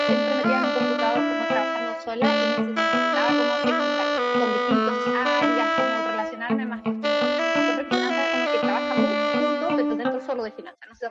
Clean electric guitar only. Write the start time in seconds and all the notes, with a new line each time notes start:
0.08 A3
0.44 A3
0.81 B3
1.16 D4
1.50 C4
2.22 A3
2.58 A3
2.93 B3
3.29 D4
3.64 B3
4.35 B3
4.71 A3
5.07 B3
5.41 D4
5.78 C4
6.50 A3
6.86 A3
7.21 B3
7.55 D4
7.91 B3
8.63 B3
8.97 A3
9.34 B3
9.70 D4
10.05 C4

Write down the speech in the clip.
siempre metida en un computador, como trabajando sola, y me faltaba como ese contacto con distintas áreas, como relacionarme más, porque encuentro que finanzas como que trabaja muy junto, pero dentro solo de finanzas, no se